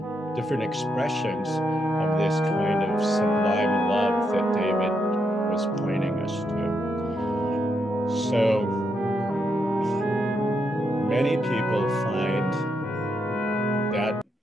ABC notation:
X:1
M:4/4
L:1/8
Q:1/4=84
K:G#m
V:1 name="Trumpet"
g4 =g2 g2 | g4 d4 | z8 | z8 |
[K:Cblyd] =B d _B2 c c2 e |]
V:2 name="Flugelhorn"
B, B, D2 D2 A,2 | B, C D2 B,2 B, C | E4 D2 D2 | A =G D2 ^G G2 B |
[K:Cblyd] ^D2 ^F z =F2 A2 |]
V:3 name="Trombone" clef=bass
D, D, B,,2 D, D,2 =G, | G,2 B, A, G, F, G,2 | E,2 G, A, B,2 B, G, | =G,4 ^G,2 B,2 |
[K:Cblyd] ^F,3 z A,4 |]
V:4 name="Bass trombone" clef=bass
z8 | z8 | C, G,, E,,2 G,, G,,2 B,, | =G,, A,, D, A,, B,, C, D, C, |
[K:Cblyd] =B,,2 D, ^D, A,, z C, _B,, |]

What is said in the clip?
different expressions of this kind of sublime love that David was pointing us to. So, many people find that